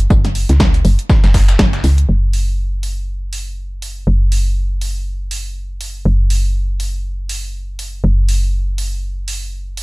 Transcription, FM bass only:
0, 0, Header, 1, 2, 480
1, 0, Start_track
1, 0, Tempo, 495868
1, 101, Time_signature, 4, 2, 24, 8
1, 9513, End_track
2, 0, Start_track
2, 0, Title_t, "FM bass"
2, 0, Program_c, 0, 39
2, 101, Note_on_c, 0, 30, 101
2, 444, Note_off_c, 0, 30, 0
2, 478, Note_on_c, 0, 37, 81
2, 795, Note_off_c, 0, 37, 0
2, 820, Note_on_c, 0, 30, 102
2, 936, Note_off_c, 0, 30, 0
2, 1198, Note_on_c, 0, 30, 92
2, 1515, Note_off_c, 0, 30, 0
2, 1540, Note_on_c, 0, 30, 88
2, 1749, Note_off_c, 0, 30, 0
2, 1780, Note_on_c, 0, 37, 91
2, 1989, Note_off_c, 0, 37, 0
2, 2021, Note_on_c, 0, 30, 85
2, 3920, Note_off_c, 0, 30, 0
2, 3940, Note_on_c, 0, 30, 84
2, 5840, Note_off_c, 0, 30, 0
2, 5861, Note_on_c, 0, 30, 85
2, 7760, Note_off_c, 0, 30, 0
2, 7781, Note_on_c, 0, 30, 83
2, 9513, Note_off_c, 0, 30, 0
2, 9513, End_track
0, 0, End_of_file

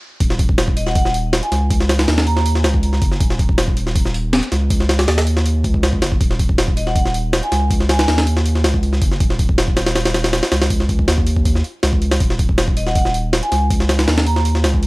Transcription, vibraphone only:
0, 0, Header, 1, 2, 480
1, 0, Start_track
1, 0, Key_signature, -6, "minor"
1, 0, Tempo, 375000
1, 264, Time_signature, 4, 2, 24, 8
1, 19030, End_track
2, 0, Start_track
2, 0, Title_t, "Vibraphone"
2, 0, Program_c, 0, 11
2, 980, Note_on_c, 0, 75, 92
2, 1082, Note_off_c, 0, 75, 0
2, 1106, Note_on_c, 0, 78, 90
2, 1462, Note_off_c, 0, 78, 0
2, 1828, Note_on_c, 0, 80, 89
2, 2114, Note_off_c, 0, 80, 0
2, 2902, Note_on_c, 0, 82, 90
2, 2983, Note_off_c, 0, 82, 0
2, 3028, Note_on_c, 0, 82, 78
2, 3101, Note_off_c, 0, 82, 0
2, 8663, Note_on_c, 0, 75, 94
2, 8764, Note_off_c, 0, 75, 0
2, 8791, Note_on_c, 0, 78, 91
2, 9144, Note_off_c, 0, 78, 0
2, 9512, Note_on_c, 0, 80, 93
2, 9796, Note_off_c, 0, 80, 0
2, 10106, Note_on_c, 0, 80, 88
2, 10185, Note_off_c, 0, 80, 0
2, 10231, Note_on_c, 0, 80, 77
2, 10303, Note_off_c, 0, 80, 0
2, 16345, Note_on_c, 0, 75, 91
2, 16445, Note_off_c, 0, 75, 0
2, 16468, Note_on_c, 0, 78, 94
2, 16823, Note_off_c, 0, 78, 0
2, 17186, Note_on_c, 0, 80, 94
2, 17473, Note_off_c, 0, 80, 0
2, 18261, Note_on_c, 0, 82, 90
2, 18342, Note_off_c, 0, 82, 0
2, 18387, Note_on_c, 0, 82, 78
2, 18461, Note_off_c, 0, 82, 0
2, 19030, End_track
0, 0, End_of_file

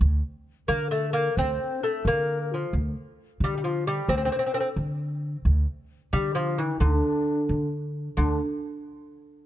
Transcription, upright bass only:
0, 0, Header, 1, 2, 480
1, 0, Start_track
1, 0, Tempo, 453858
1, 5, Time_signature, 6, 3, 24, 8
1, 10000, End_track
2, 0, Start_track
2, 0, Title_t, "Upright bass"
2, 0, Program_c, 0, 32
2, 7, Note_on_c, 0, 38, 99
2, 213, Note_off_c, 0, 38, 0
2, 727, Note_on_c, 0, 50, 90
2, 1345, Note_off_c, 0, 50, 0
2, 1450, Note_on_c, 0, 38, 91
2, 1654, Note_off_c, 0, 38, 0
2, 2167, Note_on_c, 0, 50, 90
2, 2784, Note_off_c, 0, 50, 0
2, 2889, Note_on_c, 0, 38, 90
2, 3093, Note_off_c, 0, 38, 0
2, 3600, Note_on_c, 0, 50, 86
2, 4220, Note_off_c, 0, 50, 0
2, 4320, Note_on_c, 0, 38, 92
2, 4527, Note_off_c, 0, 38, 0
2, 5038, Note_on_c, 0, 50, 88
2, 5659, Note_off_c, 0, 50, 0
2, 5764, Note_on_c, 0, 38, 95
2, 5970, Note_off_c, 0, 38, 0
2, 6485, Note_on_c, 0, 50, 85
2, 7103, Note_off_c, 0, 50, 0
2, 7197, Note_on_c, 0, 38, 93
2, 7406, Note_off_c, 0, 38, 0
2, 7923, Note_on_c, 0, 50, 85
2, 8542, Note_off_c, 0, 50, 0
2, 8646, Note_on_c, 0, 38, 88
2, 8867, Note_off_c, 0, 38, 0
2, 10000, End_track
0, 0, End_of_file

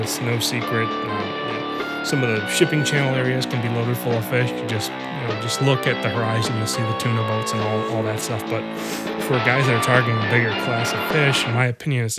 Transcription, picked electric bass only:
0, 0, Header, 1, 2, 480
1, 0, Start_track
1, 0, Tempo, 581395
1, 26, Time_signature, 4, 2, 24, 8
1, 9587, End_track
2, 0, Start_track
2, 0, Title_t, "Picked electric bass"
2, 0, Program_c, 0, 34
2, 27, Note_on_c, 0, 26, 84
2, 955, Note_off_c, 0, 26, 0
2, 992, Note_on_c, 0, 26, 96
2, 1919, Note_off_c, 0, 26, 0
2, 1954, Note_on_c, 0, 35, 72
2, 2880, Note_off_c, 0, 35, 0
2, 2920, Note_on_c, 0, 35, 81
2, 3140, Note_off_c, 0, 35, 0
2, 3156, Note_on_c, 0, 35, 81
2, 3842, Note_off_c, 0, 35, 0
2, 3875, Note_on_c, 0, 36, 76
2, 4802, Note_off_c, 0, 36, 0
2, 4840, Note_on_c, 0, 36, 93
2, 5765, Note_off_c, 0, 36, 0
2, 5795, Note_on_c, 0, 33, 83
2, 6722, Note_off_c, 0, 33, 0
2, 6752, Note_on_c, 0, 33, 85
2, 6977, Note_off_c, 0, 33, 0
2, 6983, Note_on_c, 0, 33, 78
2, 7674, Note_off_c, 0, 33, 0
2, 7715, Note_on_c, 0, 26, 90
2, 7825, Note_off_c, 0, 26, 0
2, 7834, Note_on_c, 0, 26, 77
2, 7942, Note_off_c, 0, 26, 0
2, 7947, Note_on_c, 0, 29, 95
2, 8172, Note_off_c, 0, 29, 0
2, 8181, Note_on_c, 0, 26, 94
2, 8297, Note_off_c, 0, 26, 0
2, 8314, Note_on_c, 0, 26, 83
2, 8424, Note_off_c, 0, 26, 0
2, 8439, Note_on_c, 0, 29, 95
2, 8546, Note_off_c, 0, 29, 0
2, 8550, Note_on_c, 0, 26, 82
2, 8661, Note_off_c, 0, 26, 0
2, 8666, Note_on_c, 0, 36, 113
2, 8779, Note_off_c, 0, 36, 0
2, 8787, Note_on_c, 0, 26, 80
2, 8899, Note_off_c, 0, 26, 0
2, 8917, Note_on_c, 0, 26, 88
2, 9357, Note_off_c, 0, 26, 0
2, 9396, Note_on_c, 0, 31, 94
2, 9502, Note_off_c, 0, 31, 0
2, 9511, Note_on_c, 0, 26, 90
2, 9587, Note_off_c, 0, 26, 0
2, 9587, End_track
0, 0, End_of_file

